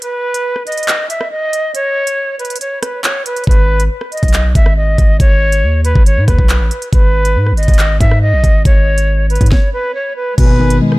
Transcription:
0.02 B4, closed hi-hat
0.34 closed hi-hat
0.56 cross-stick
0.67 D#5, closed hi-hat
0.72 closed hi-hat
0.77 closed hi-hat
0.83 closed hi-hat
0.88 clap, closed hi-hat
1.09 E5, closed hi-hat
1.21 cross-stick
1.31 D#5
1.53 closed hi-hat
1.75 C#5, closed hi-hat
2.07 closed hi-hat
2.39 B4, closed hi-hat
2.45 closed hi-hat
2.50 closed hi-hat
2.56 closed hi-hat
2.61 C#5, closed hi-hat
2.83 B4, cross-stick, closed hi-hat
3.04 C#5, clap, closed hi-hat
3.26 B4, closed hi-hat
3.36 closed hi-hat
3.44 G#1 B4, kick, closed hi-hat
3.51 closed hi-hat
3.80 closed hi-hat
4.01 cross-stick
4.12 D#5, closed hi-hat
4.17 closed hi-hat
4.23 B1, kick, closed hi-hat
4.28 closed hi-hat
4.34 clap, closed hi-hat
4.55 G#1 E5, kick, closed hi-hat
4.66 cross-stick
4.77 D#5
4.98 G#1, kick, closed hi-hat
5.20 G#1 C#5, kick, closed hi-hat
5.52 closed hi-hat
5.63 D#2
5.85 B4, closed hi-hat
5.95 G#1, kick
6.06 C#5, closed hi-hat
6.17 G#2
6.28 D#2 B4, kick, cross-stick, closed hi-hat
6.39 B1, kick
6.49 clap, closed hi-hat
6.60 A1
6.71 closed hi-hat
6.82 closed hi-hat
6.93 G#1 B4, kick, closed hi-hat
7.25 closed hi-hat
7.36 G#2
7.47 cross-stick
7.52 G#1
7.57 D#5, closed hi-hat
7.63 closed hi-hat
7.68 G#1, kick, closed hi-hat
7.74 closed hi-hat
7.79 clap, closed hi-hat
8.00 G#2 E5, kick, closed hi-hat
8.11 cross-stick
8.22 D#5
8.33 B1
8.44 G#1, kick, closed hi-hat
8.65 G#1 C#5, kick, closed hi-hat
8.98 closed hi-hat
9.30 B4, closed hi-hat
9.35 closed hi-hat
9.41 G#2, kick, closed hi-hat
9.46 closed hi-hat
9.51 C#5, kick, snare
9.73 B4
9.95 C#5
10.16 B4
10.38 G#1 B2 D#3 G#3 B3 G#4 B4, kick, closed hi-hat, crash
10.60 D#3
10.70 closed hi-hat
10.82 G#3
10.92 cross-stick

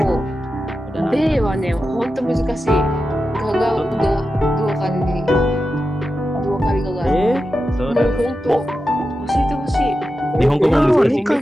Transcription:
Already playing: E4 G4
0.08 C2
0.52 G2
0.95 E3
1.39 G2
1.82 C3
2.24 E3
2.67 D1 D2 F#4 A4
3.10 A2
3.54 A3 F#4
3.98 A2 G4
4.41 D3 A4
4.84 F#3
5.28 G1 G2 F#4 B4
5.73 D3
6.17 B3
6.62 D3 A5
7.07 F#3 F#5
7.53 B3 D5
7.96 G2 B4 D5
8.45 D3
8.87 B3 A5
9.29 G5
9.34 D3
9.74 F#5
9.78 D4
10.18 D3 F#5

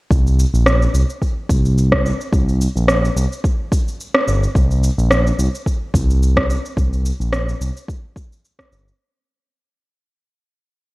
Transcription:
0.10 C2, kick, cabasa
0.27 cabasa
0.39 cabasa
0.54 A#1, cabasa
0.66 cross-stick, cabasa
0.82 cabasa
0.94 C2, cabasa
1.10 cabasa
1.22 kick, cabasa
1.49 C2, kick, cabasa
1.65 cabasa
1.78 cabasa
1.92 kick, cross-stick
2.06 cabasa
2.21 cabasa
2.33 C2, kick, cabasa
2.49 cabasa
2.61 cabasa
2.76 A#1, cabasa
2.88 cross-stick, cabasa
3.05 cabasa
3.16 C2, cabasa
3.32 cabasa
3.44 kick, cabasa
3.72 kick, cabasa
3.88 cabasa
4.00 cabasa
4.14 cross-stick
4.27 G1, cabasa
4.43 cabasa
4.55 C2, kick, cabasa
4.71 cabasa
4.83 cabasa
4.98 A#1, cabasa
5.11 cross-stick, cabasa
5.27 cabasa
5.38 C2, cabasa
5.55 cabasa
5.66 kick, cabasa
5.94 C2, kick, cabasa
6.11 cabasa
6.23 cabasa
6.37 kick, cross-stick
6.50 cabasa
6.66 cabasa
6.77 C2, kick, cabasa
6.93 cabasa
7.06 cabasa
7.20 A#1, cabasa
7.33 cross-stick, cabasa
7.49 cabasa
7.60 C2, cabasa
7.77 cabasa
7.88 kick, cabasa
8.16 kick, cabasa
8.33 cabasa
8.45 cabasa
8.59 kick, cross-stick, cabasa
8.72 G1, cabasa
8.88 cabasa

